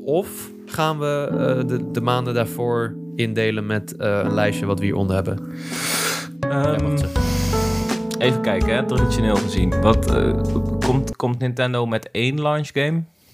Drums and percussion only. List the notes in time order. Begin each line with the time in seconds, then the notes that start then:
5.72 snare
5.93 snare
6.43 mid tom
6.64 mid tom
6.79 floor tom
7.01 floor tom
7.16 kick, crash
7.52 closed hi-hat
7.88 snare, clap, closed hi-hat
8.23 snare, closed hi-hat
8.45 closed hi-hat
8.60 kick, closed hi-hat
8.97 kick, closed hi-hat
9.35 snare, clap, closed hi-hat
9.57 kick
9.72 closed hi-hat
9.94 kick
10.08 kick, closed hi-hat
10.45 snare, closed hi-hat
10.66 closed hi-hat
10.81 snare, clap, closed hi-hat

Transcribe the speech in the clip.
Of gaan we eh, de, de maanden daarvoor indelen met eh, een lijstje wat we hieronder hebben? Ehm, zeggen. even kijken, hè, traditioneel gezien. Wat, komt, komt Nintendo met één launch game?